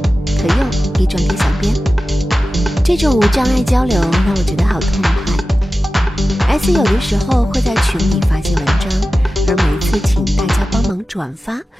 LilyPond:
<<
  \new Staff \with { instrumentName = "Synth arpeggio sound" } { \clef bass \time 4/4 \key c \dorian \tempo 4 = 132 g16 g16 r16 g'16 f16 r16 g16 g16 r16 g'16 f16 r16 g16 g16 r16 g'16 | f16 r16 g16 g16 r16 g'16 f16 r16 g16 g16 r16 g'16 f16 r16 g16 g16 | r16 g'16 f16 r16 g16 g16 r16 g'16 f16 r16 g16 g16 r16 g'16 f16 r16 | g16 g16 r16 g'16 f16 r16 g16 g16 r16 g'16 g16 g16 g16 g16 r16 g16 |
g16 g16 r16 g'16 f16 r16 g16 g16 r16 g'16 f16 r16 g16 g16 r16 g'16 | f16 r16 g16 g16 r16 g'16 f16 r16 g16 g16 r16 g'16 f16 r16 g16 g16 | }
  \new Staff \with { instrumentName = "Ambient pad" } { \clef bass \time 4/4 \key c \dorian <g, d>1~ | <g, d>1~ | <g, d>1~ | <g, d>1 |
<g, d>1~ | <g, d>1 | }
  \new Staff \with { instrumentName = "Sub bass" } { \clef bass \time 4/4 \key c \dorian r16 g,,16 g,,16 r8 g,,16 g,,16 r8 g,,16 g,,16 r8 g,,16 g,,16 r16 | r16 g,,16 g,,16 r8 g,,16 g,,16 r8 g,,16 g,,16 r8 g,,16 g,,16 r16 | r16 g,,16 g,,16 r8 g,,16 g,,16 r8 g,,16 g,,16 r8 g,,16 g,,16 r16 | r16 g,,16 g,,16 r8 g,,16 g,,16 r8 g,,16 g,,16 r8 g,,16 g,,16 r16 |
r16 g,,16 g,,16 r8 g,,16 g,,16 r8 g,,16 g,,16 r8 g,,16 g,,16 r16 | r16 g,,16 g,,16 r8 g,,16 g,,16 r8 g,,16 g,,16 r8 g,,16 g,,16 r16 | }
  \new DrumStaff \with { instrumentName = "Drums" } \drummode { \time 4/4 <hh bd>8 <hh hho sn>16 <hh sn>16 <hc hh bd sn>16 <ss sn>16 <hh hho>16 hh16 <hh bd>8 <hh hho>16 <hh ss sn>16 <hc hh hho bd sn>16 sn16 <hh hho>16 hh16 | <hh bd>16 <ss sn>16 <hh hho>16 hh16 <hc hh bd sn>8 <hh hho>16 <hho ss sn>16 <hh bd>16 hh16 <hh hho>16 hh16 <hc hh bd sn>16 <ss sn>16 <hh hho>16 hh16 | <hh bd>8 <hh hho sn>16 <hh ss sn>16 <hc hh bd sn>16 sn16 <hh hho>16 hh16 <hh bd>16 ss16 <hh hho sn>16 <hh sn>16 <hc hh hho bd sn>16 sn16 <hh hho>16 <hh ss>16 | <hh bd>16 sn16 <hh hho>16 hh16 <hc hh bd sn>16 ss16 <hh hho>16 <hho sn>16 <hc hh bd>16 hh16 <hh hho>16 <hh ss>16 <hc hh bd sn>16 sn16 <hh hho>16 hh16 |
<hh bd>8 <hh hho sn>16 <hh sn>16 <hc hh bd sn>16 <ss sn>16 <hh hho>16 hh16 <hh bd>8 <hh hho>16 <hh ss sn>16 <hc hh hho bd sn>16 sn16 <hh hho>16 hh16 | <hh bd>16 <ss sn>16 <hh hho>16 hh16 <hc hh bd sn>8 <hh hho>16 <hho ss sn>16 <hh bd>16 hh16 <hh hho>16 hh16 <hc hh bd sn>16 <ss sn>16 <hh hho>16 hh16 | }
>>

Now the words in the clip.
可用，已转给小编。这种无障碍交流让我觉得好痛快。S 有的时候会在群里发些文章，而每次请大家帮忙转发，